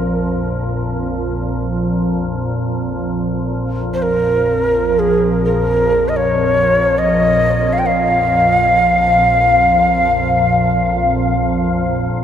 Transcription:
Already playing: ambient pad A#1 F2
3.94 native american-style wooden flute C5
4.02 native american-style wooden flute A#4
4.74 ambient pad A#1 F2
4.99 native american-style wooden flute G#4
5.45 native american-style wooden flute A#4
6.09 native american-style wooden flute D#5
6.17 native american-style wooden flute C#5
6.98 native american-style wooden flute D#5
7.73 native american-style wooden flute F5
7.79 native american-style wooden flute G5
7.86 native american-style wooden flute F5

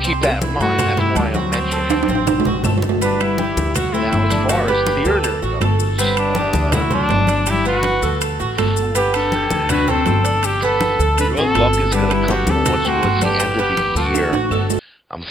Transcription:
Already playing: upright bass C2
0.04 cuban tres C4, high conga, maracas
0.23 high conga, high timbale, claves, maracas
0.42 cuban tres E4, high conga, maracas
0.60 upright bass G2, nylon-string guitar A3, trumpet F#4, high conga, high timbale, maracas
0.78 cuban tres C4, high conga, low conga, high timbale, claves, maracas
0.97 nylon-string guitar G3, trumpet E4, cuban tres G4, high conga, low conga
1.15 upright bass D2, nylon-string guitar G3, trumpet D4, high conga, high timbale, low timbale, maracas
1.34 nylon-string guitar F#3, cuban tres F#4, high conga, maracas
1.38 trumpet C4
1.52 high conga, high timbale, claves, maracas
1.71 cuban tres A4, high conga, maracas
1.90 high conga, high timbale, maracas
2.03 high timbale
2.08 upright bass A1, cuban tres C4, high conga, maracas
2.15 high timbale
2.27 low conga, high timbale, claves, maracas
2.40 low timbale
2.45 upright bass A1, cuban tres F#4, low conga
2.64 upright bass G1, cuban tres A4, low conga, low timbale, claves, maracas
2.78 low timbale
2.82 low conga, maracas
2.89 low timbale
3.01 nylon-string guitar G3, cuban tres B3, trumpet D4, high conga, high timbale, maracas
3.20 nylon-string guitar G3, trumpet E4, high conga, high timbale, claves, maracas
3.38 cuban tres G4, high conga, maracas
3.56 upright bass D2, high conga, maracas
3.74 nylon-string guitar A3, trumpet F#4, cuban tres F#4, high conga, low conga, high timbale, claves, maracas
3.93 nylon-string guitar A3, cuban tres C4, trumpet E4, high conga, maracas
4.12 upright bass G1, high conga, high timbale, maracas
4.30 cuban tres D4, high conga, high timbale, maracas
4.49 nylon-string guitar B3, trumpet F#4, cuban tres G4, high timbale, claves, maracas
4.68 nylon-string guitar B3, cuban tres B3, trumpet G4, high conga, maracas
4.87 high conga, high timbale, maracas
5.05 upright bass D2, cuban tres A4, high conga, maracas
5.24 high conga, high timbale, claves, maracas
5.42 upright bass A1, cuban tres F#4, high conga, maracas
5.61 upright bass G1, cuban tres A4, high conga, high timbale, low timbale, claves, maracas
5.79 high conga, maracas
5.98 nylon-string guitar G3, cuban tres B3, trumpet C4, high conga, high timbale, maracas
6.17 nylon-string guitar G3, trumpet D4, high conga, high timbale, claves, maracas
6.35 cuban tres G4, high conga, maracas
6.53 upright bass D2, high conga, maracas
6.72 nylon-string guitar A3, trumpet E4, cuban tres F#4, high conga, low conga, high timbale, claves, maracas
6.90 nylon-string guitar F#3, cuban tres C4, trumpet D4, high conga, low conga, maracas
7.09 upright bass G1, high conga, high timbale, low timbale, maracas
7.27 cuban tres D4, high conga, high timbale, maracas
7.46 nylon-string guitar G3, cuban tres G4, high conga, high timbale, claves, maracas
7.50 trumpet E4
7.64 cuban tres B3, nylon-string guitar B3, trumpet F#4, high conga, maracas
7.83 high conga, high timbale, maracas
8.01 upright bass D2, cuban tres A4, high conga, maracas
8.20 high conga, high timbale, claves, maracas
8.39 upright bass A1, cuban tres F#4, high conga, maracas
8.58 upright bass G1, cuban tres A4, high conga, high timbale, low timbale, claves, maracas
8.76 high conga, maracas
8.95 cuban tres B3, nylon-string guitar B3, trumpet G4, high conga, high timbale, maracas
9.13 nylon-string guitar D4, trumpet A4, high conga, high timbale, claves, maracas
9.32 cuban tres G4, high conga, maracas
9.50 upright bass D2, high conga, maracas
9.69 nylon-string guitar D4, cuban tres F#4, trumpet B4, high conga, low conga, high timbale, claves, maracas
9.88 cuban tres C4, nylon-string guitar C4, trumpet A4, high conga, low conga, maracas
10.06 upright bass G1, high conga, high timbale, low timbale, maracas
10.24 cuban tres D4, high timbale, maracas
10.43 nylon-string guitar B3, cuban tres G4, trumpet G4, high conga, high timbale, claves, maracas
10.62 cuban tres B3, nylon-string guitar D4, trumpet A4, high conga, maracas
10.80 high conga, high timbale, maracas
10.99 upright bass D2, cuban tres A4, high conga, maracas
11.17 nylon-string guitar D4, trumpet B4, high conga, high timbale, claves, maracas
11.36 upright bass A1, nylon-string guitar C4, cuban tres F#4, trumpet A4, high conga, maracas
11.55 upright bass G1, cuban tres A4, high conga, high timbale, low timbale, claves, maracas
11.73 high conga, maracas
11.91 nylon-string guitar G3, cuban tres B3, trumpet D4, high conga, high timbale, maracas
12.10 nylon-string guitar G3, trumpet E4, high conga, high timbale, claves, maracas
12.28 nylon-string guitar B3, trumpet F#4, cuban tres G4, high conga, maracas
12.47 upright bass D2, nylon-string guitar C4, trumpet A4, high conga, maracas
12.66 cuban tres F#4, high conga, low conga, high timbale, claves, maracas
12.84 nylon-string guitar A3, cuban tres C4, trumpet F#4, high conga, maracas
13.02 upright bass G1, high conga, high timbale, maracas
13.21 nylon-string guitar B3, cuban tres D4, trumpet G4, high conga, high timbale, maracas
13.40 cuban tres G4, high conga, high timbale, claves, maracas
13.58 nylon-string guitar B3, cuban tres B3, trumpet G4, high conga, maracas
13.77 high conga, high timbale, maracas
13.95 upright bass D2, nylon-string guitar A3, trumpet F#4, cuban tres A4, high conga, maracas
14.14 high conga, high timbale, claves, maracas
14.32 upright bass A1, cuban tres F#4, high conga, high timbale, maracas
14.51 upright bass G1, cuban tres A4, high conga, low timbale, claves, maracas
14.69 high conga, low timbale, maracas

